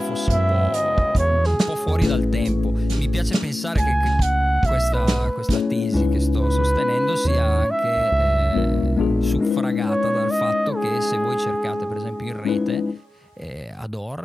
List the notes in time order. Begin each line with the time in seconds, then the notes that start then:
Already playing: C#3 G#3 B3 C#4 E4 F#4 B4
0.28 F#2 E5, kick, closed hi-hat
0.74 D#5, closed hi-hat
0.98 E2, kick
1.15 E2 C#5, kick, closed hi-hat
1.44 G#4, snare
1.59 snare, closed hi-hat
1.88 E2
2.01 A1 A3 C#4 E4 G#4, kick, snare, closed hi-hat
2.06 B4
2.45 A1, closed hi-hat
2.90 snare, closed hi-hat
3.33 snare, closed hi-hat
3.76 C#2 G#5, kick, closed hi-hat
4.05 snare
4.19 F#5, kick, closed hi-hat
4.63 B1 E5, kick, closed hi-hat
4.93 B4
5.07 snare, closed hi-hat
5.49 A3 C#4 E4 G#4, kick, snare, closed hi-hat
5.53 C#5
5.93 C#2 G#3 C#4 D#4 E4
5.97 B4
6.40 B4
7.25 D#2 C#5
7.71 E5
7.96 C#2
8.12 C#2
8.53 A#1 G#3 B3 D4 F4
8.57 A#4
8.83 C2
8.97 A#1 G#3 B3 D4 F4
9.01 G#4
9.40 G#3 C#4 D#4 E4
9.45 A#4
9.51 B4
9.88 C#5
10.31 D#5
10.75 G#4
12.45 G#3 C#4 D#4 E4
12.49 B4